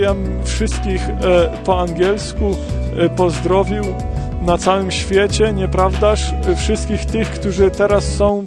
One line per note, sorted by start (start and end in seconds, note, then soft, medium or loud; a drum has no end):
0.00 0.13 G#3 medium
0.00 0.90 B3 loud
0.00 5.26 B3 medium
0.00 0.64 C#4 medium
0.00 1.88 E4 medium
0.00 0.15 G#4 medium
0.00 0.34 B4 medium
0.05 2.32 B1 loud
0.05 5.26 A3 medium
0.05 1.07 A3 loud
0.05 1.17 B3 medium
0.05 1.18 D4 medium
0.05 5.26 D4 medium
0.05 kick loud
0.05 closed hi-hat soft
0.05 shaker medium
0.10 1.19 A4 medium
0.10 1.20 C#5 medium
0.25 1.23 A4 medium
0.25 high conga medium
0.25 shaker soft
0.42 0.74 F#4 medium
0.57 1.56 D4 medium
0.57 closed hi-hat medium
0.57 shaker medium
0.73 1.39 F#4 medium
0.73 1.42 F#5 loud
0.73 clap loud
0.73 closed hi-hat soft
0.73 shaker medium
0.90 1.88 B3 medium
0.90 shaker soft
1.06 2.04 A3 loud
1.06 high conga medium
1.19 2.31 B3 medium
1.19 2.32 D4 medium
1.19 closed hi-hat medium
1.19 shaker medium
1.23 2.21 A4 medium
1.23 2.33 A4 medium
1.23 2.34 D5 loud
1.38 1.72 F#4 medium
1.38 2.07 E5 loud
1.38 kick loud
1.38 closed hi-hat soft
1.38 shaker medium
1.54 2.53 D4 medium
1.54 clap soft
1.54 shaker soft
1.71 2.37 F#4 medium
1.71 kick loud
1.87 2.86 B3 medium
1.87 closed hi-hat soft
1.87 high conga medium
1.87 shaker medium
2.04 3.02 A3 loud
2.04 2.37 D5 medium
2.04 clap loud
2.04 closed hi-hat soft
2.04 shaker medium
2.20 3.19 A4 medium
2.20 low conga medium
2.20 shaker soft
2.36 2.63 D2 medium
2.36 2.65 B3 medium
2.36 2.65 D4 medium
2.36 2.70 F#4 medium
2.36 2.66 A4 medium
2.36 2.67 C#5 medium
2.36 2.70 D5 medium
2.36 kick medium
2.53 3.51 D4 medium
2.53 closed hi-hat medium
2.53 shaker medium
2.66 3.95 B1 loud
2.66 3.78 B3 medium
2.66 3.79 D4 medium
2.66 3.35 F#4 medium
2.66 kick loud
2.66 closed hi-hat soft
2.66 shaker medium
2.71 3.80 A4 medium
2.71 3.04 D5 medium
2.71 3.81 D5 medium
2.86 3.84 B3 medium
2.86 high conga medium
2.86 shaker soft
3.02 4.01 A3 loud
3.02 3.36 E5 medium
3.18 4.17 A4 medium
3.18 closed hi-hat medium
3.18 shaker medium
3.35 3.68 F#4 medium
3.35 4.95 F#5 medium
3.35 clap loud
3.35 closed hi-hat soft
3.35 shaker medium
3.52 4.49 D4 medium
3.52 shaker soft
3.67 4.32 F#4 medium
3.67 high conga medium
3.67 claves medium
3.80 4.59 B3 medium
3.80 4.60 D4 medium
3.80 closed hi-hat medium
3.80 claves medium
3.80 shaker medium
3.84 4.81 B3 medium
3.84 4.62 A4 medium
3.84 4.63 C#5 medium
4.00 4.50 F#1 medium
4.00 4.97 A3 loud
4.00 kick loud
4.00 closed hi-hat soft
4.00 shaker soft
4.16 5.14 A4 medium
4.16 low conga medium
4.16 shaker soft
4.32 4.65 F#4 medium
4.32 kick loud
4.48 5.25 E2 medium
4.48 7.29 D4 medium
4.48 closed hi-hat medium
4.48 high conga medium
4.48 shaker medium
4.63 5.25 B3 loud
4.63 5.26 D4 medium
4.63 7.09 F#4 medium
4.63 5.27 A4 medium
4.63 5.27 C#5 loud
4.63 clap loud
4.63 closed hi-hat soft
4.63 shaker medium
4.81 5.79 B3 medium
4.81 shaker soft
4.97 5.36 A3 loud
4.97 kick medium
5.13 5.36 A4 medium
5.13 closed hi-hat medium
5.13 shaker medium
5.28 7.53 C#2 loud
5.28 8.29 C#3 medium
5.28 8.29 G#3 medium
5.28 6.39 B3 medium
5.28 8.29 B3 medium
5.28 6.40 E4 medium
5.28 8.29 E4 loud
5.28 5.62 G#4 medium
5.28 kick loud
5.28 closed hi-hat soft
5.28 shaker medium
5.32 6.41 G#4 medium
5.32 6.42 C#5 medium
5.46 6.43 E4 medium
5.46 high conga medium
5.46 shaker soft
5.63 6.27 G#4 medium
5.78 6.76 B3 medium
5.78 closed hi-hat medium
5.78 shaker medium
5.95 6.91 G#3 medium
5.95 6.27 F#5 loud
5.95 clap loud
5.95 closed hi-hat soft
5.95 shaker medium
6.11 7.08 B4 medium
6.11 shaker soft
6.27 6.60 G#4 medium
6.27 6.62 F#5 loud
6.27 high conga medium
6.41 7.53 B3 loud
6.41 7.54 E4 medium
6.41 7.41 E4 medium
6.41 closed hi-hat medium
6.41 shaker medium
6.46 7.55 G#4 medium
6.46 7.56 E5 loud
6.60 7.25 G#4 medium
6.60 7.28 E5 loud
6.60 kick loud
6.60 closed hi-hat soft
6.60 shaker medium
6.76 7.74 B3 medium
6.76 clap soft
6.76 shaker soft
6.92 7.89 G#3 loud
6.92 kick loud
7.08 8.07 B4 medium
7.08 closed hi-hat medium
7.08 high conga medium
7.08 shaker medium
7.25 7.57 G#4 medium
7.25 7.94 C#5 medium
7.25 clap loud
7.25 closed hi-hat soft
7.25 shaker medium
7.42 8.29 E4 medium
7.42 low conga medium
7.42 shaker soft
7.56 7.85 E2 loud
7.56 7.86 B3 medium
7.56 7.86 E4 medium
7.56 8.23 G#4 medium
7.56 7.87 G#4 medium
7.56 7.88 C#5 medium
7.56 kick medium
7.74 8.29 B3 medium
7.74 closed hi-hat medium
7.74 shaker medium
7.88 8.29 C#2 loud
7.88 8.29 G#3 loud
7.88 8.29 B3 medium
7.88 8.29 E4 medium
7.88 kick loud
7.88 closed hi-hat soft
7.88 shaker medium
7.92 8.29 G#4 medium
7.92 8.29 B4 medium
7.92 8.29 C#5 medium
8.07 8.29 B4 medium
8.07 high conga medium
8.07 shaker soft
8.23 8.29 G#4 medium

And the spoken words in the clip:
ja wszystkich e, po angielsku e, pozdrowił na całym świecie, nieprawdaż? Wszystkich tych, którzy teraz są